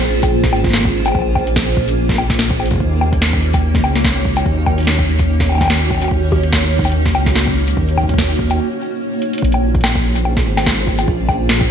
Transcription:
Already playing: detuned saw bass A#1, ambient pad A#3 C#4 F4 G#4 C5
0.02 closed hi-hat
0.23 kick, closed hi-hat, high bongo
0.44 kick, snare, closed hi-hat
0.50 detuned saw bass G#1, closed hi-hat, high bongo
0.56 closed hi-hat
0.64 kick, snare, closed hi-hat
0.66 snare
0.70 snare
0.73 snare
0.77 snare
0.80 snare
0.85 kick
1.06 closed hi-hat, high bongo
1.08 high bongo
1.12 detuned saw bass A#1, kick, high bongo
1.15 high bongo
1.19 high bongo
1.22 high bongo
1.35 kick, high bongo
1.47 closed hi-hat
1.56 kick, snare
1.68 closed hi-hat
1.70 closed hi-hat
1.72 closed hi-hat
1.75 detuned saw bass A#1, kick, closed hi-hat
1.89 closed hi-hat
2.09 kick, snare, closed hi-hat
2.11 snare
2.15 snare, high bongo
2.30 kick, snare, closed hi-hat
2.34 closed hi-hat
2.39 snare, closed hi-hat
2.45 closed hi-hat
2.50 kick
2.60 high bongo
2.66 closed hi-hat
2.71 kick
2.73 kick
2.76 kick
2.78 detuned saw bass D#2, ambient pad C#4 D#4 F#4 C#5, kick
2.80 kick
3.01 high bongo
3.13 kick, closed hi-hat
3.22 snare
3.33 kick
3.42 closed hi-hat
3.54 kick, closed hi-hat, high bongo
3.75 kick, snare, closed hi-hat
3.83 detuned saw bass C#2, high bongo
3.96 snare, closed hi-hat
4.04 kick, snare
4.25 kick
4.37 closed hi-hat, high bongo
4.46 detuned saw bass D#2, kick
4.66 kick, high bongo
4.78 closed hi-hat
4.80 closed hi-hat
4.83 closed hi-hat
4.87 snare
4.99 kick, closed hi-hat
5.08 detuned saw bass D#2
5.19 kick, closed hi-hat
5.40 kick, snare, closed hi-hat
5.42 closed hi-hat
5.46 closed hi-hat, high bongo
5.52 high bongo
5.55 high bongo
5.58 kick, snare, closed hi-hat, high bongo
5.61 high bongo
5.63 high bongo
5.65 high bongo
5.68 snare, high bongo
5.91 kick, high bongo
5.95 high bongo
5.98 high bongo
6.02 closed hi-hat, high bongo
6.04 high bongo
6.08 detuned saw bass D#2, kick, high bongo
6.32 kick, high bongo
6.43 closed hi-hat
6.53 kick, snare
6.64 closed hi-hat
6.79 kick
6.85 closed hi-hat, high bongo
6.87 closed hi-hat
6.90 closed hi-hat
6.92 closed hi-hat
7.06 kick, snare, closed hi-hat
7.15 detuned saw bass C#2, high bongo
7.26 kick, snare
7.36 snare
7.47 kick
7.68 closed hi-hat
7.77 detuned saw bass D#2, kick
7.89 closed hi-hat
7.98 kick, high bongo
8.03 kick
8.09 kick, closed hi-hat
8.14 kick
8.18 kick, snare
8.30 closed hi-hat
8.32 closed hi-hat
8.36 detuned saw bass D#2, kick, closed hi-hat
8.51 closed hi-hat, high bongo
9.22 closed hi-hat
9.33 closed hi-hat
9.38 closed hi-hat
9.42 detuned saw bass A#1, ambient pad A#3 C#4 F4 G#4 C5, kick, closed hi-hat
9.52 closed hi-hat, high bongo
9.75 kick, closed hi-hat
9.81 snare, closed hi-hat, high bongo
9.88 closed hi-hat
9.95 kick, closed hi-hat
10.16 closed hi-hat
10.25 high bongo
10.37 kick, snare, closed hi-hat
10.46 detuned saw bass G#1
10.57 snare, closed hi-hat, high bongo
10.66 kick, snare
10.87 kick
10.99 closed hi-hat, high bongo
11.08 detuned saw bass A#1, kick
11.29 kick, high bongo
11.49 snare
11.61 kick, closed hi-hat

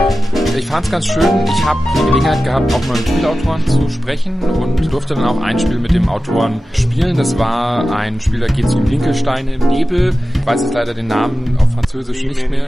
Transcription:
0.08 upright bass G#2, brush sweep, snare
0.22 snare
0.33 upright piano G3 A#3 C4 D#4, muted upright bass stroke, snare
0.45 upright bass A#2, snare, hi-hat pedal
0.70 snare
0.83 upright bass G#2, brush sweep, snare
1.09 upright piano D#5
1.20 upright bass G2, upright piano G3 A#3 C4 F4 G5, snare, hi-hat pedal
1.45 upright piano A#5, snare
1.57 upright bass D#2, brush sweep, snare
1.63 upright piano C6
1.86 upright piano A#5
1.94 upright bass C#2, upright piano G3 A#3 C4 D#4, snare, hi-hat pedal
1.99 upright piano C6
2.07 upright bass C2
2.12 upright piano C#6
2.19 upright bass G#1, snare
2.24 upright piano G5
2.32 upright bass C2, brush sweep, snare
2.56 upright piano G3 A#3 C4 D#4
2.68 upright bass D#2, snare, hi-hat pedal
2.82 snare
2.93 muted upright bass stroke, snare
3.06 upright piano F3 G#3 A#3 C#4 D#4, kick, crash
3.43 upright bass G#2, closed hi-hat
3.66 upright bass C3, upright piano F3 G#3 A#3 C#4 D#4, closed hi-hat
3.80 upright bass A#2, closed hi-hat
4.17 closed hi-hat
4.41 upright piano F#3 G#3 A#3 B3 D#4, closed hi-hat
4.54 upright bass B2, closed hi-hat
4.77 upright bass D#3
4.91 upright bass C#3, closed hi-hat
5.15 upright piano F3 A3 B3 D4 E4, closed hi-hat
5.28 closed hi-hat
5.52 upright piano F3 A3 B3 D4 E4
5.66 upright bass D3, closed hi-hat
5.89 upright bass F3
6.03 upright bass C#3, closed hi-hat
6.27 upright piano F#3 G#3 A#3 C#4 F4
6.40 closed hi-hat
6.77 upright bass A#2, closed hi-hat
7.01 upright bass C#3
7.14 upright bass B2, upright piano F#3 G#3 A#3 C#4 D#4, closed hi-hat
7.38 upright bass A#2, closed hi-hat
7.51 closed hi-hat
7.76 upright piano F3 G3 A#3 D4 D#4
7.88 closed hi-hat
8.25 upright bass A2, closed hi-hat
8.49 upright bass C#3
8.62 upright bass B2, upright piano F#3 A3 B3 C#4 D#4, closed hi-hat
8.86 upright bass A#2, closed hi-hat
8.99 upright piano G#3 A#3 C4 C#4 F4, closed hi-hat
9.36 closed hi-hat
9.59 upright piano G#3 A#3 C4 C#4 F4, closed hi-hat
9.74 closed hi-hat
9.98 upright bass B2
10.11 upright bass A#2, closed hi-hat
10.35 upright bass C#3, closed hi-hat
10.48 upright piano G#3 A#3 C#4 D4 F#4, closed hi-hat
10.85 closed hi-hat
11.09 upright piano G#3 A#3 C#4 D4 E4, closed hi-hat
11.23 closed hi-hat
11.46 upright bass B2
11.59 upright bass A#2, closed hi-hat

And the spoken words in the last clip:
Ich fand es ganz schön. Ich habe die Gelegenheit gehabt, auch mal mit Spielautoren zu sprechen und durfte dann auch ein Spiel mit dem Autoren spielen. Das war ein Spiel, da geht es um Hinkelsteine im Nebel. Ich weiß jetzt leider den Namen auf Französisch Le nicht mehr.